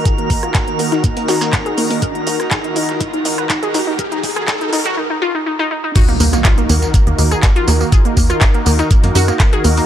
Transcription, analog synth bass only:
X:1
M:4/4
L:1/16
Q:1/4=122
K:Ebm
V:1 name="Analog synth bass" clef=bass
z2 E,, z3 E,, z2 G,, G,, z3 E,, z | z2 E,, z3 E,, z2 E,, E,, z3 E,, z | z2 E,, z3 E,, z8 z | z2 E,, z3 E,, z2 E,, E,, z3 E,, z |
z2 E,, z3 E,, z2 G,, G,, z3 E,, z |]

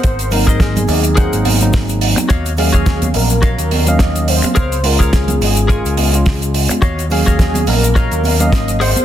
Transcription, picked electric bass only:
X:1
M:4/4
L:1/16
Q:"Swing 16ths" 1/4=106
K:Ebdor
V:1 name="Picked electric bass" clef=bass
A,,,3 A,,,3 E,,3 A,,,3 A,,,3 z | E,,3 E,,3 B,,,3 E,,3 E,,3 z | D,,3 D,,3 A,,,3 D,,3 D,,3 z | E,,3 E,,3 B,,,3 E,,3 A,,,3 z |]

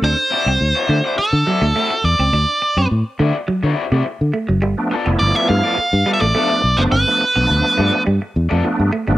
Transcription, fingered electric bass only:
X:1
M:4/4
L:1/16
Q:1/4=104
K:D
V:1 name="Fingered electric bass" clef=bass
D,, z2 =C,, D,, z D, z2 D, z D,, z2 E,, ^C,, | D,, z2 F,, A,, z D, z2 D, z =C, z D, z F,,, | G,,, z2 =F,,, G,,, z G,, z2 G,, z A,,, z2 B,,, ^F,,, | G,,, z2 B,,, D,, z G,, z G,, z E,, =F,, z G,, z ^G,,, |]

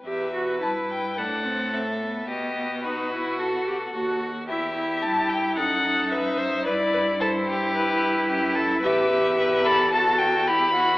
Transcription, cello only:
X:1
M:4/4
L:1/8
Q:1/4=109
K:Em
V:1 name="Cello" clef=bass
E,,2 G,,2 A,,4 | B,,6 ^D,,2 | E,,2 G,,2 F,,4 | G,,6 F,,2 |
E,,8 |]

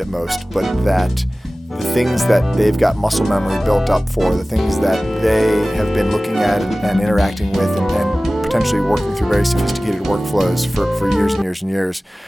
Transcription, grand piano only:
X:1
M:4/4
L:1/8
Q:"Swing" 1/4=168
K:Dmix
V:1 name="Grand piano"
z3 [F,A,B,_EA]3 z2 | z2 [E,G,B,DG] z3 [E,G,B,DE] z | z [E,A,B,^CG] z4 z [E,A,=CDF] | z2 [E,A,CDF] z3 [E,A,CDA] z |
z3 [E,A,CDF]3 z2 | z2 [E,A,CDF] z3 [E,A,CDE] z | z4 z [=F,A,B,DG] z2 | [E,A,CDF] z [E,A,CDA] z4 z |]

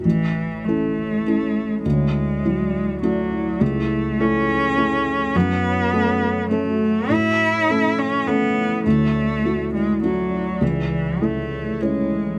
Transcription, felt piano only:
X:1
M:3/4
L:1/8
Q:1/4=102
K:A
V:1 name="Felt piano"
A,,,2 [CEA]2 [CEA]2 | D,,2 [F,EF]2 [A,EF]2 | C,,2 [A,EA]2 [A,EA]2 | F,,2 [A,CA]2 [A,CA]2 |
A,,2 [A,CA]2 [A,CA]2 | D,,2 [A,EF]2 [A,EF]2 | C,,2 [A,EA]2 [CEc]2 |]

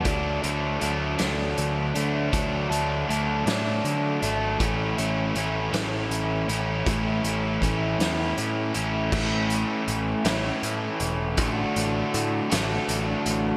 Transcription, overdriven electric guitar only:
X:1
M:6/8
L:1/8
Q:3/8=53
K:D
V:1 name="Overdriven electric guitar"
[D,F,A,D] [F,A,D] [D,F,A,D] [D,F,A,D]2 [F,A,D] | [D,F,A,D] [F,A,D] [D,F,A,D] [D,F,A,D]2 [F,A,D] | [A,,E,A,CE] [A,CE] [E,A,CE] [A,,E,A,CE]2 [A,CE] | [A,,E,A,CE] [A,CE] [E,A,CE] [A,,E,A,CE]2 [A,CE] |
[A,,E,A,CE]3 [A,,E,A,CE]3 | [A,,D,A,DF]3 [A,,D,A,DF]3 |]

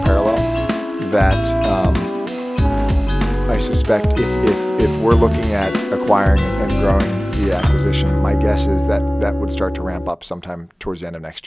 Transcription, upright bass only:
X:1
M:4/4
L:1/16
Q:"Swing 16ths" 1/4=95
K:C#m
V:1 name="Upright bass" clef=bass
^A,,,2 A,,,2 z3 G,,, =A,,,3 A,,, z4 | G,,,3 F,,,4 G,,, z2 B,,,2 z2 =D,,2 | D,,2 D,,2 z3 C,, G,,,2 F,,,2 G,,,2 ^B,,,2 | C,,16 |]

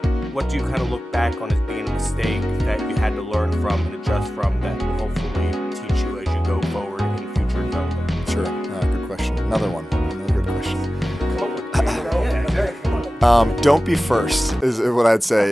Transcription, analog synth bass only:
X:1
M:4/4
L:1/16
Q:1/4=82
K:B
V:1 name="Analog synth bass" clef=bass
z2 B,,,2 B,,, z D,, z3 F,,,4- F,,, z | z2 E,,2 E,, z G,, z B,,,2 E,,,3 E,, z2 | z2 E,,2 E,, z G,, z B,,,2 E,,,3 E,, z2 | z2 B,,,2 B,,, z D,, z F,,,2 F,,,3 B,,, z2 |
z2 B,,,2 B,,, z D,, z F,,,2 F,,,3 D,, F,,, B,,, |]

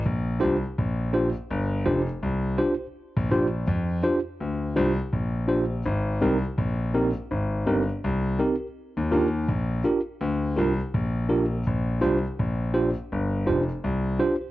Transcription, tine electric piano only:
X:1
M:4/4
L:1/16
Q:"Swing 16ths" 1/4=83
K:Bb
V:1 name="Tine electric piano"
z2 [DFGc] z3 [DFGc] z3 [DFGc] z3 [DFGc] [Gc] | z2 [DFGc] z3 [DFGc] z3 [DFGc] z3 [DFGc] [Gc] | z2 [CEGB] z3 [CEGB] z3 [CEGB] z3 [CEGB] [GB] | z2 [DFGB] z3 [DFGB] z3 [DFGB] z3 [DFGB] z |
z2 [DFGc] z3 [DFGc] z3 [DFGc] z3 [DFGc] [Gc] |]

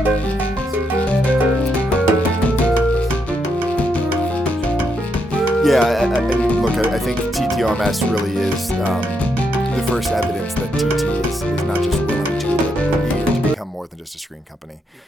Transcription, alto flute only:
X:1
M:4/4
L:1/8
Q:1/4=177
K:Bb
V:1 name="Alto flute"
c z3 G B d c | B D G B A3 B- | B2 G F F3 E- | E F E D2 z2 B- |
B3 F F3 E- | E _G B _D2 z3 | z8 | z6 z B- |
B2 G F F2 G2 | F F _A _c3 z B |]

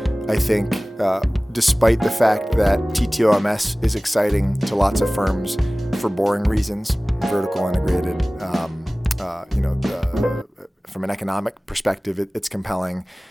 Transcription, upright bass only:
X:1
M:4/4
L:1/16
Q:"Swing 16ths" 1/4=92
K:Ebdor
V:1 name="Upright bass" clef=bass
z2 B,,,2 z3 A,,, z2 B,,,2 z3 D,, | E,,3 z3 B,,,2 z2 C,,2 z2 B,,, z | z2 B,,,2 z3 A,,, z2 B,,,2 z3 D,, | E,,3 z3 B,,,2 z2 C,,2 z2 B,,, z |]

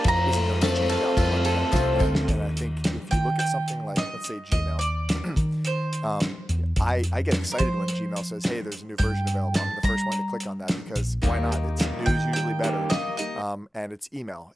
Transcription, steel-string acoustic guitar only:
X:1
M:4/4
L:1/8
Q:1/4=108
K:F
V:1 name="Steel-string acoustic guitar"
[F,,C,F,A,CA] [F,A,CA] [F,,C,F,A,CA]2 [F,A,CA] [F,A,CA] [F,,C,F,A,CA] [F,A,CA] | z8 | z8 | z8 |
z8 | [_E,B,_EG]2 [E,B,EG]3 [B,EG] [E,B,EG] [B,EG] |]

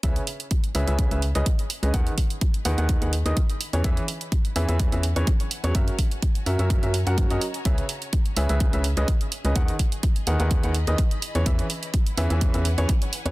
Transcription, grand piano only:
X:1
M:4/4
L:1/16
Q:"Swing 16ths" 1/4=126
K:C#dor
V:1 name="Grand piano"
[C,CGBe] z4 z [C,CGBe] [C,CGBe]2 [C,CGBe] z [C,CGBd] z3 [CGBd] | [D,DGBf] z4 z [D,DGBf] [D,DGBf]2 [D,DGBf] z [D,DGBd] z3 [E,CGBc] | [E,CGBe] z4 z [E,CGBe] [E,CGBe]2 [E,CGBe] z [E,CGBc] z3 [F,CGBc] | [F,CFAe] z4 z [F,CFAe] [F,CFAe]2 [F,CFAe] z [F,CFAf]2 [F,CFAd] z2 |
[C,CGBe] z4 z [C,CGBe] [C,CGBe]2 [C,CGBe] z [C,CGBd] z3 [CGBd] | [D,DGBf] z4 z [D,DGBf] [D,DGBf]2 [D,DGBf] z [D,DGBd] z3 [E,CGBc] | [E,CGBe] z4 z [E,CGBe] [E,CGBe]2 [E,CGBe] z [E,CGBc] z3 [F,CGBc] |]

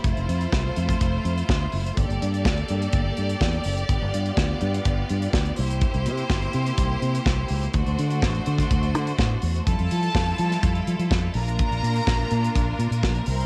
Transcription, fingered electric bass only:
X:1
M:4/4
L:1/16
Q:1/4=125
K:Gdor
V:1 name="Fingered electric bass" clef=bass
F,,, F,,, F,,2 C,,2 F,,2 F,,,2 F,,2 D,,2 ^F,,,2 | G,,, G,,, G,,2 D,,2 G,,2 G,,,2 G,,2 E,,2 ^F,,,2 | G,,, G,,, G,,2 D,,2 G,,2 G,,,2 G,,2 D,,2 C,,2- | C,, C,, C,2 G,,,2 C,2 C,,2 C,2 C,,2 ^C,,2 |
D,, D,, D,2 A,,,2 D,2 D,,2 D,2 A,,2 E,,2 | F,, F,, F,2 F,,2 F,2 F,,2 F, F, F,,2 B,,,2- | B,,, B,,, B,,2 B,,,2 B,,2 B,,,2 B,, B,, B,,,2 C,,2 |]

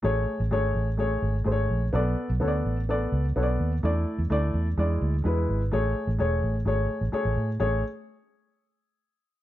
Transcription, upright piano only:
X:1
M:4/4
L:1/16
Q:1/4=127
K:A
V:1 name="Upright piano"
[A,Gc]3 z [A,Gc]3 z [A,Gc]3 z [A,G=c^c]3 z | [B,Ad]3 z [B,Acd]3 z [B,Ad]3 z [B,Acd]3 z | [A,Ed]3 z [A,Ed]3 z [G,Ed]3 z [G,EB]3 z | [A,Gc]3 z [A,Gc]3 z [A,Gc]3 z [A,Gc]3 z |
[A,Gc]2 z12 z2 |]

